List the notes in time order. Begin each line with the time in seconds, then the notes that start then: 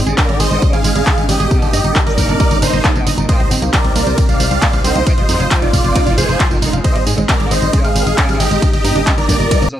Already playing: G#3 C4 D#4
0.07 G#1 G#4, closed hi-hat, tambourine
0.18 G#3 A#4 D5, kick, clap, closed hi-hat, tambourine
0.29 G#1 G3, closed hi-hat
0.40 G#1 G#4 C5 D#5, open hi-hat, tambourine
0.51 G#1 G#3, closed hi-hat, tambourine
0.62 G3, kick, closed hi-hat, tambourine
0.73 G#1 G#4 F5, closed hi-hat, tambourine
0.84 G#1 G#3, open hi-hat, tambourine
0.95 G#1 G3 G#4 F5, closed hi-hat, tambourine
1.07 G#4, kick, clap, closed hi-hat, tambourine
1.18 G#1 G#3, closed hi-hat, tambourine
1.29 G#1 G3 G4 D#5, open hi-hat, tambourine
1.40 G#1 G#4, closed hi-hat, tambourine
1.51 G3 A#3 D#4, kick, closed hi-hat, tambourine
1.62 G1 D4 G4 D#5, closed hi-hat, tambourine
1.73 G2 D#5, open hi-hat, tambourine
1.84 G1 D#4, closed hi-hat, tambourine
1.96 D4, kick, clap, closed hi-hat, tambourine
2.07 G1 A#4 D5 D#5, closed hi-hat
2.18 G1 D#4, kick, open hi-hat, tambourine
2.29 G1 D4 A#4 D5, closed hi-hat, tambourine
2.40 D#5, kick, closed hi-hat, tambourine
2.51 G1 D#4, closed hi-hat, tambourine
2.62 G1 D4 D#4 C5, open hi-hat, tambourine
2.73 G1 D#5, closed hi-hat, tambourine
2.84 D#4, kick, clap, closed hi-hat, tambourine
2.96 G1 D4, closed hi-hat, tambourine
3.07 G1 D#5, open hi-hat, tambourine
3.18 G1 D#4, closed hi-hat, tambourine
3.29 C3 A#3 C4 D#4 G4 C5 D#5, kick, closed hi-hat, ride, tambourine
3.40 C2 C5, closed hi-hat
3.51 G1 C4, open hi-hat, tambourine
3.62 C2 A#3, closed hi-hat, tambourine
3.73 A#4 C5 D5, kick, clap, closed hi-hat, ride, tambourine
3.84 C2 C4, closed hi-hat
3.95 C2 A#3 A#4 D5, open hi-hat, tambourine
4.07 C2 C5, closed hi-hat, tambourine
4.18 C4, kick, closed hi-hat, ride, tambourine
4.29 C2 A#3 D5 F5, closed hi-hat, tambourine
4.40 C2 C5, open hi-hat, tambourine
4.51 C2 C4 D5 F5, closed hi-hat, tambourine
4.62 A#3, kick, clap, closed hi-hat, ride, tambourine
4.73 C2 C5, closed hi-hat, tambourine
4.84 C2 C4 C5 D#5, open hi-hat, tambourine
4.95 C2 A#3, closed hi-hat, tambourine
5.07 G#3 C4 F4 F5, kick, closed hi-hat, ride, tambourine
5.18 F1 F4 C5 D#5, closed hi-hat
5.29 F2 D#4, open hi-hat, tambourine
5.40 F1 F5, closed hi-hat, tambourine
5.51 F4, kick, clap, closed hi-hat, ride, tambourine
5.62 F1 D#4 F4 D5, closed hi-hat
5.73 F1 F5, kick, open hi-hat, tambourine
5.84 F1 F4 D5, closed hi-hat, tambourine
5.96 D#4, kick, closed hi-hat, ride, tambourine
6.07 F1 F5, closed hi-hat, tambourine
6.18 F1 F4 G#4 C5, open hi-hat, tambourine
6.29 F1 D#4, closed hi-hat, tambourine
6.40 F5, kick, clap, closed hi-hat, ride, tambourine
6.51 F1 F4, closed hi-hat, tambourine
6.62 F1 D#4, open hi-hat, tambourine
6.73 F1 F5, closed hi-hat, tambourine
6.84 G#3 D#4 C5 D#5, kick, closed hi-hat, ride, tambourine
6.95 G#1 G3, closed hi-hat
7.07 G#2 G#4, open hi-hat, tambourine
7.18 G#1 G#3, closed hi-hat, tambourine
7.29 A#4 D5, kick, clap, closed hi-hat, ride, tambourine
7.40 G#1 G#4, closed hi-hat
7.51 G#1 G#3 C5 D#5, open hi-hat, tambourine
7.62 G#1 G3, closed hi-hat, tambourine
7.73 G#4, kick, closed hi-hat, ride, tambourine
7.84 G#1 G#3 G#4 F5, closed hi-hat, tambourine
7.95 G#1 G3, open hi-hat, tambourine
8.06 G#1 G#4 F5, closed hi-hat, tambourine
8.18 G#3, kick, clap, closed hi-hat, ride, tambourine
8.29 G#1 G3, closed hi-hat, tambourine
8.40 G#1 G4 G#4 D#5, open hi-hat, tambourine
8.51 G#1 G#3, closed hi-hat, tambourine
8.62 G3 A#3 D4, kick, closed hi-hat, ride, tambourine
8.73 G1 G4 D#5, closed hi-hat, tambourine
8.84 G2 D#4, open hi-hat, tambourine
8.95 G1 D4, closed hi-hat, tambourine
9.07 D#5, kick, clap, closed hi-hat, ride, tambourine
9.18 G1 D#4 A#4 D5, closed hi-hat, tambourine
9.29 G1 D4, kick, open hi-hat, tambourine
9.40 G1 A#4 D5 D#5, closed hi-hat, tambourine
9.51 G3 D4, kick, closed hi-hat, ride, tambourine
9.62 G1 F3, closed hi-hat, tambourine